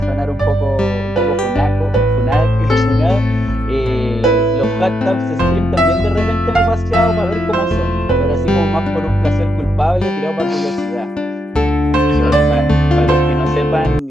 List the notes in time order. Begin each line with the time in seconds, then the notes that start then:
Already playing: G1 G3 G4 B4 D5
0.02 D4
0.39 G1 D5
0.79 G3
1.16 F4 B4
1.39 G4
1.55 G1 D4
1.94 A1 A2 B4
2.32 A1 A2 C5
2.70 C4 A4
2.92 A1
3.10 A3
3.48 A1
3.86 A2
4.24 E4 B4
4.63 A3
5.01 C4
5.39 F1 F3 C5
5.77 C4 E5
5.99 F1
6.17 A3
6.55 F1 F5
6.93 F3 E5
7.32 E4
7.53 C5
7.71 E1 A3
8.09 F1 C4 B4
8.48 G1 G3
8.86 D4
9.08 G1
9.25 D4
9.63 G1
10.02 G3
10.40 F4
10.78 D4
11.17 D4
11.55 D2 D3 A4
11.94 A3 C5
12.15 D2
12.32 D3 D5
12.53 C4
12.70 D2 A3
12.91 F4
13.08 D3 A4 C5
13.46 A3
13.85 B1 D3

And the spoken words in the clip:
sonar un poco, un poco funaco, funado, eh, los hot tubs stream también de repente me he paseado para ver cómo son, pero así como más por un placer culpable, tirado para curiosidad. Que bueno, para para los que no sepan,